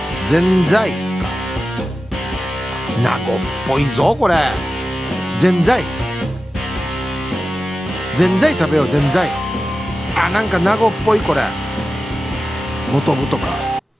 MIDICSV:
0, 0, Header, 1, 5, 480
1, 0, Start_track
1, 0, Tempo, 555042
1, 97, Time_signature, 4, 2, 24, 8
1, 11931, End_track
2, 0, Start_track
2, 0, Title_t, "Electric slide guitar"
2, 0, Program_c, 0, 29
2, 7766, Note_on_c, 0, 72, 86
2, 7775, Note_on_c, 0, 77, 107
2, 7926, Note_off_c, 0, 72, 0
2, 7926, Note_off_c, 0, 77, 0
2, 7930, Note_on_c, 0, 75, 71
2, 7940, Note_on_c, 0, 79, 74
2, 8083, Note_on_c, 0, 84, 85
2, 8089, Note_off_c, 0, 75, 0
2, 8089, Note_off_c, 0, 79, 0
2, 9018, Note_off_c, 0, 84, 0
2, 11603, Note_on_c, 0, 72, 88
2, 11607, Note_on_c, 0, 77, 90
2, 11762, Note_off_c, 0, 77, 0
2, 11762, Note_on_c, 0, 75, 84
2, 11766, Note_on_c, 0, 79, 93
2, 11771, Note_off_c, 0, 72, 0
2, 11919, Note_off_c, 0, 75, 0
2, 11928, Note_off_c, 0, 79, 0
2, 11931, End_track
3, 0, Start_track
3, 0, Title_t, "Distorted electric guitar"
3, 0, Program_c, 1, 30
3, 0, Note_on_c, 1, 50, 81
3, 0, Note_on_c, 1, 55, 71
3, 88, Note_off_c, 1, 50, 0
3, 91, Note_off_c, 1, 55, 0
3, 99, Note_on_c, 1, 36, 92
3, 107, Note_on_c, 1, 48, 113
3, 571, Note_off_c, 1, 36, 0
3, 575, Note_on_c, 1, 42, 96
3, 577, Note_off_c, 1, 48, 0
3, 582, Note_on_c, 1, 54, 98
3, 1050, Note_off_c, 1, 42, 0
3, 1054, Note_off_c, 1, 54, 0
3, 1057, Note_on_c, 1, 36, 93
3, 1063, Note_on_c, 1, 48, 112
3, 1349, Note_off_c, 1, 36, 0
3, 1352, Note_off_c, 1, 48, 0
3, 1357, Note_on_c, 1, 46, 81
3, 1361, Note_on_c, 1, 58, 80
3, 1531, Note_off_c, 1, 46, 0
3, 1533, Note_off_c, 1, 58, 0
3, 1537, Note_on_c, 1, 36, 73
3, 1777, Note_off_c, 1, 36, 0
3, 1833, Note_on_c, 1, 36, 76
3, 1841, Note_on_c, 1, 48, 86
3, 1997, Note_off_c, 1, 36, 0
3, 2005, Note_off_c, 1, 48, 0
3, 2007, Note_on_c, 1, 36, 94
3, 2016, Note_on_c, 1, 48, 110
3, 2484, Note_off_c, 1, 36, 0
3, 2488, Note_on_c, 1, 42, 98
3, 2489, Note_off_c, 1, 48, 0
3, 2496, Note_on_c, 1, 54, 116
3, 2960, Note_off_c, 1, 42, 0
3, 2963, Note_on_c, 1, 36, 89
3, 2968, Note_off_c, 1, 54, 0
3, 2972, Note_on_c, 1, 48, 97
3, 3259, Note_off_c, 1, 36, 0
3, 3264, Note_off_c, 1, 48, 0
3, 3268, Note_on_c, 1, 46, 78
3, 3274, Note_on_c, 1, 58, 87
3, 3444, Note_off_c, 1, 46, 0
3, 3447, Note_off_c, 1, 58, 0
3, 3450, Note_on_c, 1, 36, 72
3, 3691, Note_off_c, 1, 36, 0
3, 3751, Note_on_c, 1, 36, 81
3, 3756, Note_on_c, 1, 48, 88
3, 3919, Note_off_c, 1, 36, 0
3, 3925, Note_off_c, 1, 48, 0
3, 3929, Note_on_c, 1, 36, 96
3, 3935, Note_on_c, 1, 48, 113
3, 4404, Note_off_c, 1, 36, 0
3, 4406, Note_off_c, 1, 48, 0
3, 4407, Note_on_c, 1, 42, 96
3, 4413, Note_on_c, 1, 54, 105
3, 4882, Note_off_c, 1, 42, 0
3, 4885, Note_off_c, 1, 54, 0
3, 4887, Note_on_c, 1, 36, 99
3, 4897, Note_on_c, 1, 48, 101
3, 5179, Note_off_c, 1, 36, 0
3, 5184, Note_off_c, 1, 48, 0
3, 5187, Note_on_c, 1, 46, 82
3, 5192, Note_on_c, 1, 58, 90
3, 5361, Note_off_c, 1, 46, 0
3, 5364, Note_off_c, 1, 58, 0
3, 5366, Note_on_c, 1, 36, 69
3, 5607, Note_off_c, 1, 36, 0
3, 5661, Note_on_c, 1, 36, 75
3, 5667, Note_on_c, 1, 48, 88
3, 5835, Note_off_c, 1, 36, 0
3, 5841, Note_off_c, 1, 48, 0
3, 5846, Note_on_c, 1, 36, 92
3, 5855, Note_on_c, 1, 48, 96
3, 6320, Note_off_c, 1, 36, 0
3, 6325, Note_off_c, 1, 48, 0
3, 6326, Note_on_c, 1, 42, 85
3, 6332, Note_on_c, 1, 54, 108
3, 6800, Note_off_c, 1, 42, 0
3, 6803, Note_off_c, 1, 54, 0
3, 6804, Note_on_c, 1, 36, 92
3, 6812, Note_on_c, 1, 48, 108
3, 7097, Note_off_c, 1, 36, 0
3, 7101, Note_off_c, 1, 48, 0
3, 7101, Note_on_c, 1, 46, 81
3, 7111, Note_on_c, 1, 58, 101
3, 7278, Note_off_c, 1, 46, 0
3, 7282, Note_off_c, 1, 58, 0
3, 7284, Note_on_c, 1, 41, 89
3, 7291, Note_on_c, 1, 53, 95
3, 7752, Note_off_c, 1, 41, 0
3, 7755, Note_on_c, 1, 36, 86
3, 7764, Note_off_c, 1, 53, 0
3, 7772, Note_on_c, 1, 43, 82
3, 7786, Note_on_c, 1, 48, 87
3, 8711, Note_off_c, 1, 36, 0
3, 8715, Note_on_c, 1, 36, 77
3, 8720, Note_off_c, 1, 43, 0
3, 8730, Note_on_c, 1, 43, 84
3, 8736, Note_off_c, 1, 48, 0
3, 8740, Note_on_c, 1, 48, 83
3, 9668, Note_off_c, 1, 36, 0
3, 9671, Note_on_c, 1, 36, 86
3, 9678, Note_off_c, 1, 43, 0
3, 9689, Note_on_c, 1, 43, 88
3, 9700, Note_off_c, 1, 48, 0
3, 9703, Note_on_c, 1, 48, 97
3, 10637, Note_off_c, 1, 36, 0
3, 10641, Note_on_c, 1, 36, 78
3, 10642, Note_off_c, 1, 43, 0
3, 10657, Note_on_c, 1, 43, 86
3, 10665, Note_off_c, 1, 48, 0
3, 10668, Note_on_c, 1, 48, 79
3, 11598, Note_off_c, 1, 36, 0
3, 11602, Note_on_c, 1, 36, 89
3, 11606, Note_off_c, 1, 43, 0
3, 11616, Note_on_c, 1, 43, 86
3, 11628, Note_off_c, 1, 48, 0
3, 11632, Note_on_c, 1, 48, 98
3, 11931, Note_off_c, 1, 36, 0
3, 11931, Note_off_c, 1, 43, 0
3, 11931, Note_off_c, 1, 48, 0
3, 11931, End_track
4, 0, Start_track
4, 0, Title_t, "Picked electric bass"
4, 0, Program_c, 2, 34
4, 92, Note_on_c, 2, 24, 99
4, 541, Note_off_c, 2, 24, 0
4, 575, Note_on_c, 2, 30, 80
4, 1022, Note_off_c, 2, 30, 0
4, 1052, Note_on_c, 2, 24, 84
4, 1334, Note_off_c, 2, 24, 0
4, 1352, Note_on_c, 2, 34, 95
4, 1521, Note_off_c, 2, 34, 0
4, 1538, Note_on_c, 2, 24, 78
4, 1817, Note_off_c, 2, 24, 0
4, 1832, Note_on_c, 2, 24, 88
4, 2000, Note_off_c, 2, 24, 0
4, 2015, Note_on_c, 2, 24, 103
4, 2460, Note_off_c, 2, 24, 0
4, 2502, Note_on_c, 2, 30, 93
4, 2943, Note_off_c, 2, 30, 0
4, 2968, Note_on_c, 2, 24, 89
4, 3250, Note_off_c, 2, 24, 0
4, 3265, Note_on_c, 2, 34, 85
4, 3435, Note_off_c, 2, 34, 0
4, 3446, Note_on_c, 2, 24, 77
4, 3728, Note_off_c, 2, 24, 0
4, 3748, Note_on_c, 2, 24, 87
4, 3916, Note_off_c, 2, 24, 0
4, 3931, Note_on_c, 2, 24, 101
4, 4376, Note_off_c, 2, 24, 0
4, 4409, Note_on_c, 2, 30, 89
4, 4855, Note_off_c, 2, 30, 0
4, 4888, Note_on_c, 2, 24, 83
4, 5168, Note_off_c, 2, 24, 0
4, 5186, Note_on_c, 2, 34, 98
4, 5354, Note_off_c, 2, 34, 0
4, 5368, Note_on_c, 2, 24, 75
4, 5648, Note_off_c, 2, 24, 0
4, 5666, Note_on_c, 2, 24, 89
4, 5834, Note_off_c, 2, 24, 0
4, 5848, Note_on_c, 2, 24, 100
4, 6294, Note_off_c, 2, 24, 0
4, 6326, Note_on_c, 2, 30, 89
4, 6772, Note_off_c, 2, 30, 0
4, 6797, Note_on_c, 2, 24, 87
4, 7081, Note_off_c, 2, 24, 0
4, 7100, Note_on_c, 2, 34, 91
4, 7270, Note_off_c, 2, 34, 0
4, 7292, Note_on_c, 2, 29, 80
4, 7736, Note_off_c, 2, 29, 0
4, 7765, Note_on_c, 2, 24, 89
4, 7985, Note_off_c, 2, 24, 0
4, 8069, Note_on_c, 2, 24, 87
4, 8199, Note_off_c, 2, 24, 0
4, 8252, Note_on_c, 2, 27, 85
4, 8470, Note_off_c, 2, 27, 0
4, 8544, Note_on_c, 2, 27, 83
4, 8676, Note_off_c, 2, 27, 0
4, 8724, Note_on_c, 2, 27, 83
4, 8945, Note_off_c, 2, 27, 0
4, 9033, Note_on_c, 2, 27, 82
4, 9162, Note_off_c, 2, 27, 0
4, 9209, Note_on_c, 2, 31, 78
4, 9429, Note_off_c, 2, 31, 0
4, 9509, Note_on_c, 2, 31, 78
4, 9640, Note_off_c, 2, 31, 0
4, 9688, Note_on_c, 2, 24, 84
4, 9909, Note_off_c, 2, 24, 0
4, 9990, Note_on_c, 2, 24, 88
4, 10121, Note_off_c, 2, 24, 0
4, 10159, Note_on_c, 2, 27, 82
4, 10383, Note_off_c, 2, 27, 0
4, 10468, Note_on_c, 2, 27, 87
4, 10601, Note_off_c, 2, 27, 0
4, 10647, Note_on_c, 2, 27, 81
4, 10869, Note_off_c, 2, 27, 0
4, 10951, Note_on_c, 2, 27, 78
4, 11083, Note_off_c, 2, 27, 0
4, 11140, Note_on_c, 2, 31, 85
4, 11359, Note_off_c, 2, 31, 0
4, 11430, Note_on_c, 2, 31, 77
4, 11564, Note_off_c, 2, 31, 0
4, 11611, Note_on_c, 2, 24, 94
4, 11833, Note_off_c, 2, 24, 0
4, 11931, End_track
5, 0, Start_track
5, 0, Title_t, "Drums"
5, 93, Note_on_c, 9, 49, 111
5, 94, Note_on_c, 9, 36, 99
5, 180, Note_off_c, 9, 36, 0
5, 180, Note_off_c, 9, 49, 0
5, 499, Note_on_c, 9, 38, 29
5, 565, Note_on_c, 9, 46, 51
5, 576, Note_off_c, 9, 38, 0
5, 576, Note_on_c, 9, 38, 101
5, 652, Note_off_c, 9, 46, 0
5, 663, Note_off_c, 9, 38, 0
5, 1050, Note_on_c, 9, 36, 106
5, 1051, Note_on_c, 9, 46, 56
5, 1137, Note_off_c, 9, 36, 0
5, 1138, Note_off_c, 9, 46, 0
5, 1351, Note_on_c, 9, 36, 108
5, 1437, Note_off_c, 9, 36, 0
5, 1531, Note_on_c, 9, 46, 53
5, 1542, Note_on_c, 9, 38, 102
5, 1618, Note_off_c, 9, 46, 0
5, 1629, Note_off_c, 9, 38, 0
5, 1829, Note_on_c, 9, 36, 102
5, 1916, Note_off_c, 9, 36, 0
5, 2010, Note_on_c, 9, 36, 97
5, 2017, Note_on_c, 9, 46, 60
5, 2096, Note_off_c, 9, 36, 0
5, 2104, Note_off_c, 9, 46, 0
5, 2488, Note_on_c, 9, 46, 61
5, 2499, Note_on_c, 9, 38, 99
5, 2574, Note_off_c, 9, 46, 0
5, 2585, Note_off_c, 9, 38, 0
5, 2967, Note_on_c, 9, 36, 96
5, 2967, Note_on_c, 9, 46, 59
5, 3054, Note_off_c, 9, 36, 0
5, 3054, Note_off_c, 9, 46, 0
5, 3267, Note_on_c, 9, 36, 103
5, 3354, Note_off_c, 9, 36, 0
5, 3448, Note_on_c, 9, 46, 53
5, 3459, Note_on_c, 9, 38, 107
5, 3534, Note_off_c, 9, 46, 0
5, 3545, Note_off_c, 9, 38, 0
5, 3749, Note_on_c, 9, 36, 100
5, 3835, Note_off_c, 9, 36, 0
5, 3925, Note_on_c, 9, 46, 57
5, 3927, Note_on_c, 9, 36, 102
5, 4011, Note_off_c, 9, 46, 0
5, 4014, Note_off_c, 9, 36, 0
5, 4335, Note_on_c, 9, 38, 31
5, 4408, Note_on_c, 9, 46, 52
5, 4420, Note_off_c, 9, 38, 0
5, 4420, Note_on_c, 9, 38, 105
5, 4495, Note_off_c, 9, 46, 0
5, 4506, Note_off_c, 9, 38, 0
5, 4886, Note_on_c, 9, 36, 102
5, 4887, Note_on_c, 9, 46, 52
5, 4972, Note_off_c, 9, 36, 0
5, 4973, Note_off_c, 9, 46, 0
5, 5186, Note_on_c, 9, 36, 114
5, 5272, Note_off_c, 9, 36, 0
5, 5362, Note_on_c, 9, 46, 56
5, 5373, Note_on_c, 9, 38, 100
5, 5449, Note_off_c, 9, 46, 0
5, 5460, Note_off_c, 9, 38, 0
5, 5665, Note_on_c, 9, 36, 105
5, 5751, Note_off_c, 9, 36, 0
5, 5844, Note_on_c, 9, 36, 104
5, 5844, Note_on_c, 9, 46, 57
5, 5930, Note_off_c, 9, 36, 0
5, 5930, Note_off_c, 9, 46, 0
5, 6319, Note_on_c, 9, 46, 55
5, 6330, Note_on_c, 9, 38, 103
5, 6405, Note_off_c, 9, 46, 0
5, 6416, Note_off_c, 9, 38, 0
5, 6818, Note_on_c, 9, 38, 58
5, 6904, Note_off_c, 9, 38, 0
5, 7116, Note_on_c, 9, 38, 74
5, 7200, Note_off_c, 9, 38, 0
5, 7200, Note_on_c, 9, 38, 66
5, 7286, Note_off_c, 9, 38, 0
5, 7295, Note_on_c, 9, 38, 88
5, 7382, Note_off_c, 9, 38, 0
5, 7598, Note_on_c, 9, 38, 95
5, 7684, Note_off_c, 9, 38, 0
5, 7686, Note_on_c, 9, 38, 97
5, 7761, Note_on_c, 9, 36, 101
5, 7762, Note_on_c, 9, 49, 108
5, 7773, Note_off_c, 9, 38, 0
5, 7848, Note_off_c, 9, 36, 0
5, 7849, Note_off_c, 9, 49, 0
5, 8241, Note_on_c, 9, 46, 51
5, 8252, Note_on_c, 9, 38, 90
5, 8327, Note_off_c, 9, 46, 0
5, 8339, Note_off_c, 9, 38, 0
5, 8541, Note_on_c, 9, 36, 76
5, 8628, Note_off_c, 9, 36, 0
5, 8721, Note_on_c, 9, 36, 79
5, 8723, Note_on_c, 9, 46, 52
5, 8808, Note_off_c, 9, 36, 0
5, 8810, Note_off_c, 9, 46, 0
5, 9204, Note_on_c, 9, 46, 50
5, 9216, Note_on_c, 9, 38, 96
5, 9291, Note_off_c, 9, 46, 0
5, 9302, Note_off_c, 9, 38, 0
5, 9506, Note_on_c, 9, 36, 82
5, 9592, Note_off_c, 9, 36, 0
5, 9686, Note_on_c, 9, 36, 100
5, 9694, Note_on_c, 9, 46, 55
5, 9772, Note_off_c, 9, 36, 0
5, 9780, Note_off_c, 9, 46, 0
5, 10174, Note_on_c, 9, 46, 55
5, 10185, Note_on_c, 9, 38, 98
5, 10260, Note_off_c, 9, 46, 0
5, 10271, Note_off_c, 9, 38, 0
5, 10467, Note_on_c, 9, 36, 77
5, 10553, Note_off_c, 9, 36, 0
5, 10644, Note_on_c, 9, 46, 51
5, 10645, Note_on_c, 9, 36, 86
5, 10730, Note_off_c, 9, 46, 0
5, 10732, Note_off_c, 9, 36, 0
5, 11123, Note_on_c, 9, 46, 58
5, 11134, Note_on_c, 9, 38, 98
5, 11209, Note_off_c, 9, 46, 0
5, 11220, Note_off_c, 9, 38, 0
5, 11429, Note_on_c, 9, 36, 78
5, 11515, Note_off_c, 9, 36, 0
5, 11608, Note_on_c, 9, 36, 106
5, 11610, Note_on_c, 9, 46, 51
5, 11695, Note_off_c, 9, 36, 0
5, 11696, Note_off_c, 9, 46, 0
5, 11931, End_track
0, 0, End_of_file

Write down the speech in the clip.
「ぜんざい」か名護っぽいぞこれ。ぜんざい。ぜんざい食べようぜんざい。あなんか名護っぽいこれ。元部とか。